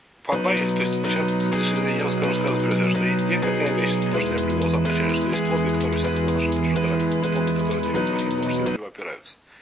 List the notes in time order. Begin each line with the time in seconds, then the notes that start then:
0.32 B2 F#3 B3 D#4 B4, closed hi-hat
0.45 closed hi-hat
0.57 closed hi-hat
0.69 closed hi-hat
0.81 closed hi-hat
0.93 closed hi-hat
1.04 F#3 B3 D#4 B4, closed hi-hat
1.16 closed hi-hat
1.28 closed hi-hat
1.40 closed hi-hat
1.51 F#3 B3 D#4 G#4, closed hi-hat
1.64 closed hi-hat
1.76 closed hi-hat
1.88 closed hi-hat
2.00 closed hi-hat
2.12 closed hi-hat
2.22 F#3 B3 D#4 B4, closed hi-hat
2.35 closed hi-hat
2.47 closed hi-hat
2.59 closed hi-hat
2.71 closed hi-hat
2.83 closed hi-hat
2.94 F#3 B3 D#4 B4, closed hi-hat
3.07 closed hi-hat
3.19 closed hi-hat
3.31 closed hi-hat
3.42 F#3 B3 D#4 G#4, closed hi-hat
3.54 closed hi-hat
3.66 closed hi-hat
3.78 closed hi-hat
3.90 closed hi-hat
4.02 closed hi-hat
4.13 E2 E3 G#3 B3 E4 G#4 B4, closed hi-hat
4.26 closed hi-hat
4.38 closed hi-hat
4.50 closed hi-hat
4.62 closed hi-hat
4.74 closed hi-hat
4.85 G#3 B3 E4 B4, closed hi-hat
4.97 closed hi-hat
5.09 closed hi-hat
5.21 closed hi-hat
5.32 G#3 B3 E4 G#4, closed hi-hat
5.45 closed hi-hat
5.57 closed hi-hat
5.69 closed hi-hat
5.81 closed hi-hat
5.93 closed hi-hat
6.03 G#3 B3 E4 B4, closed hi-hat
6.16 closed hi-hat
6.28 closed hi-hat
6.40 closed hi-hat
6.52 closed hi-hat
6.64 closed hi-hat
6.75 G#3 B3 E4 B4, closed hi-hat
6.88 closed hi-hat
7.00 closed hi-hat
7.12 closed hi-hat
7.22 G#3 B3 E4 B4, closed hi-hat
7.35 closed hi-hat
7.47 closed hi-hat
7.59 closed hi-hat
7.71 closed hi-hat
7.83 closed hi-hat
7.94 B2 F#3 B3 D#4 B4, closed hi-hat
8.07 closed hi-hat
8.19 closed hi-hat
8.31 closed hi-hat
8.43 closed hi-hat
8.54 closed hi-hat
8.66 F#3 B3 D#4 B4, closed hi-hat